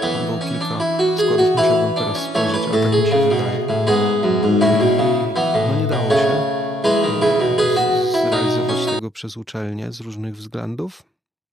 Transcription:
<<
  \new Staff \with { instrumentName = "Harpsichord" } { \time 3/4 \key a \major \tempo 4 = 80 << { e''2 b'4 | cis''16 b'16 a'16 gis'4~ gis'16 gis'4 | e'2 cis''4 | b'4 b'2 | } \\ { b8 cis'16 d'16 e'16 fis'16 gis'16 fis'16 e'8 d'16 cis'16 | a2 b4 | cis'4 b4 a4 | gis8 e'8 gis'16 fis'8 e'16 dis'8 cis'16 dis'16 | } >> }
  \new Staff \with { instrumentName = "Harpsichord" } { \clef bass \time 3/4 \key a \major e2 e4 | e8 a,8 cis16 b,8 a,16 gis,8 fis,16 gis,16 | a,16 b,16 cis8 e16 a,8 b,16 cis4 | e16 dis16 cis16 b,4~ b,16 b,4 | }
>>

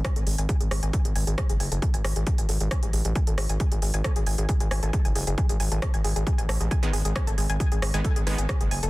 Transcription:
<<
  \new Staff \with { instrumentName = "Synth arpeggio sound" } { \time 4/4 \key gis \phrygian \tempo 4 = 135 gis''16 a'16 gis'16 gis''16 gis'16 gis'16 gis'16 gis''16 a'16 gis'16 gis''16 gis'16 gis'16 gis'16 gis''16 a'16 | gis'16 gis''16 gis'16 gis'16 gis'16 gis''16 a'16 gis'16 gis''16 gis'16 gis'16 gis'16 gis''16 a'16 gis'16 gis''16 | gis'16 gis'16 gis'16 gis''16 a'16 gis'16 gis''16 gis'16 gis'16 gis'16 gis''16 a'16 gis'16 gis''16 gis'16 gis'16 | gis'16 gis'16 gis''16 a'16 gis'16 gis''16 gis'16 gis'16 gis'16 gis''16 a'16 gis'16 gis''16 gis'16 gis'16 gis'16 |
gis''16 a'16 gis'16 gis''16 gis'16 gis'16 gis'16 gis''16 a'16 gis'16 gis''16 gis'16 gis'16 gis'16 gis''16 a'16 | }
  \new Staff \with { instrumentName = "Supersaw synth" } { \clef bass \time 4/4 \key gis \phrygian r1 | r1 | r1 | r2. r16 <dis gis b>16 r8 |
r4. r16 <dis gis b>16 r8 <dis gis b>16 r4 r16 | }
  \new Staff \with { instrumentName = "Analog synth bass" } { \clef bass \time 4/4 \key gis \phrygian r16 gis,,16 gis,,16 gis,,16 r16 gis,,16 gis,,16 gis,,16 r16 gis,,16 gis,,16 gis,,16 r16 fis,,16 fis,,16 fis,,16 | r16 gis,,16 gis,,16 gis,,16 r16 gis,,16 gis,,16 gis,,16 r16 a,,16 a,,16 a,,16 r16 gis,,16 gis,,16 gis,,16 | r16 gis,,16 gis,,16 gis,,16 r16 gis,,16 gis,,16 gis,,16 r16 gis,,16 gis,,16 gis,,16 r16 fis,,16 fis,,16 fis,,16 | r16 gis,,16 gis,,16 gis,,16 r16 gis,,16 gis,,16 gis,,16 r16 a,,16 a,,16 a,,16 r16 gis,,16 gis,,16 gis,,16 |
r16 gis,,16 gis,,16 gis,,16 r16 gis,,16 gis,,16 gis,,16 r16 gis,,16 gis,,16 gis,,16 r16 fis,,16 fis,,16 fis,,16 | }
  \new DrumStaff \with { instrumentName = "Drums" } \drummode { \time 4/4 <hh bd ss>16 hh16 hho16 hh16 <hh bd>16 hh16 <hho ss>16 hh16 <hh bd>16 hh16 hho16 hh16 <hh bd ss>16 hh16 hho16 hh16 | <hh bd>16 hh16 <hho ss>16 hh16 <hh bd>16 hh16 hho16 hh16 <hh bd ss>16 hh16 hho16 hh16 <hh bd>16 hh16 <hho ss>16 hh16 | <hh bd>16 hh16 hho16 hh16 <hh bd ss>16 hh16 hho16 hh16 <hh bd>16 hh16 <hho ss>16 hh16 <hh bd>16 hh16 hho16 hh16 | <hh bd>16 hh16 hho16 hh16 <hh bd ss>16 hh16 hho16 hh16 <hh bd>16 hh16 <hho ss>16 hh16 <hh bd>16 hh16 hho16 hh16 |
<hh bd ss>16 hh16 hho16 hh16 <hh bd>16 hh16 <hho ss>16 hh16 <hh bd>16 hh16 hho16 hh16 <hh bd ss>16 hh16 hho16 hh16 | }
>>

